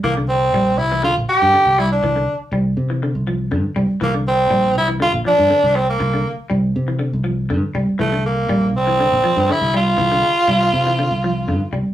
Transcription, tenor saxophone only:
\new Staff \with { instrumentName = "Tenor saxophone" } { \time 4/4 \key c \mixolydian \tempo 4 = 120 bes8 c'4 e'8 f'8 g'4 e'16 d'16~ | d'8. r2. r16 | bes8 c'4 e'8 f'8 d'4 c'16 bes16~ | bes8. r2. r16 |
a8 bes4 c'4. e'8 f'8~ | f'2.~ f'8 r8 | }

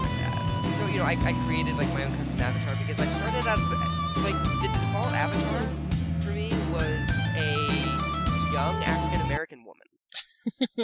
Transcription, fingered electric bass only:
\new Staff \with { instrumentName = "Fingered electric bass" } { \clef bass \time 4/4 \key a \minor \tempo 4 = 102 e,,8 gis,,8 gis,,8 b,,8 b,,8 d,8 c,4 | a,,4 d,4 e,4 d,8 c,8 | a,,4 d,4 e,4 d,8 c,8 | a,,4 d,4 e,4 d,8 c,8 | }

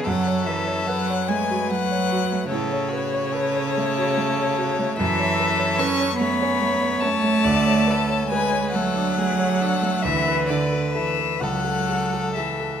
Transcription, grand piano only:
\new Staff \with { instrumentName = "Grand piano" } { \time 6/8 \key fis \minor \tempo 4. = 48 fis,16 cis''16 b'16 cis''16 b'16 cis''16 a16 fis'16 a16 cis''16 fis'16 a16 | a,16 cis''16 b'16 cis''16 b'16 cis''16 a16 fis'16 a16 cis''16 fis'16 a16 | \key a \major fis,16 cis''16 b'16 cis''16 b'16 cis''16 a16 cis'16 a16 cis''16 cis'16 a16 | d,16 cis''16 b'16 cis''16 b'16 cis''16 a16 d'16 a16 cis''16 d'16 a16 |
d,16 b'16 a'16 b'16 a'16 b'16 cis,16 a'16 gis'16 a'16 gis'16 a'16 | }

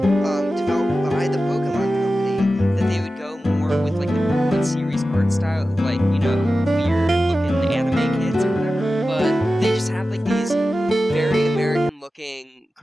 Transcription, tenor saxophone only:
\new Staff \with { instrumentName = "Tenor saxophone" } { \time 4/4 \key g \dorian \tempo 4 = 141 d'4 f'4 g'4 f'4 | g'4. r2 r8 | r8 d8 f8 a8 b8 g8 r4 | r2 r8 g8 bes8 d'8 |
e'8 f'8 d'8 des'8 c'8 bes8 a8 g8 | fis8 a8 c'8 e'8 fis'8 a'8 r4 | bes8 d'8 f'8 a'8 bes'8 a'8 g'8 f'8 | }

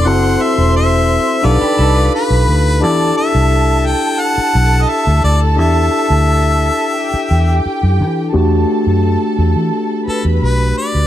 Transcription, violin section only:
\new Staff \with { instrumentName = "Violin section" } { \time 4/4 \key e \minor \tempo 4 = 87 <c'' c'''>2 <b' b''>2 | <a' a''>1~ | <a' a''>2 <g' g''>2 | <a' a''>2~ <a' a''>8 <b' b''>4. | }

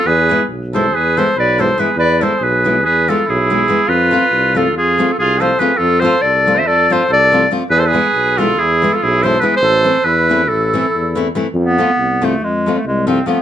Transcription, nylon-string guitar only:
\new Staff \with { instrumentName = "Nylon-string guitar" } { \time 9/8 \key f \lydian \tempo 4. = 94 r8 <e gis b e'>8 r8 <e gis b e'>8 r8 <e gis b e'>8 r8 <e gis b e'>8 <e gis b e'>8 | r8 <e gis b e'>8 r8 <e gis b e'>8 r8 <e gis b e'>8 r8 <e gis b e'>8 <e gis b e'>8 | r8 <f a c' f'>8 r8 <f a c' f'>8 r8 <f a c' f'>8 r8 <f a c' f'>8 <f a c' f'>8 | r8 <f a c' f'>8 r8 <f a c' f'>8 r8 <f a c' f'>8 r8 <f a c' f'>8 <f a c' f'>8 |
r8 <e gis b e'>8 r8 <e gis b e'>8 r8 <e gis b e'>8 r8 <e gis b e'>8 <e gis b e'>8 | r8 <e a c' e'>8 r8 <e a c' e'>8 r8 <e a c' e'>8 r8 <e a c' e'>8 <e a c' e'>8 | r8 <f a c' f'>8 r8 <f a c' f'>8 r8 <f a c' f'>8 r8 <f a c' f'>8 <f a c' f'>8 | }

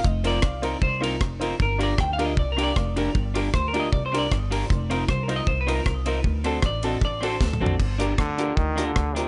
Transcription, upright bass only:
\new Staff \with { instrumentName = "Upright bass" } { \clef bass \time 4/4 \key g \minor \tempo 4 = 155 f,,4 c,4 c,4 f,,4 | g,,4 d,4 c,4 f,,4 | g,,4 d,4 c,4 g,,4 | f,,4 c,4 c,4 c,4 |
d,4 a,,4 a,,4 d,8 bes,,8 | g,,4 d,4 d,4 d,4 | }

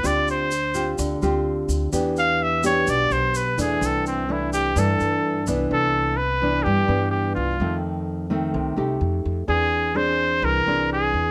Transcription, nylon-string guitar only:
\new Staff \with { instrumentName = "Nylon-string guitar" } { \time 4/4 \key c \major \tempo 4 = 127 << { <c' f' g'>4 r8 <c' f' g'>4 <c' f' g'>4. | <b d' g'>4. <b d' g'>2 <e a d'>8~ | <e a d'>4 <e a d'>4 <e a d'>4. <e b d'>8~ | <e b d'>4 r8 <e b d'>4 <e b d'>4. |
<ees a c'>4. <ees a c'>4 <a ees' g'>4. | <bis d' gis'>4 <bis d' gis'>4. <bis d' gis'>4. | } \\ { d2 d2 | e2 b,2 | c2 g,2 | c2 g,2 |
f,2 c4 r4 | e2 e2 | } >> }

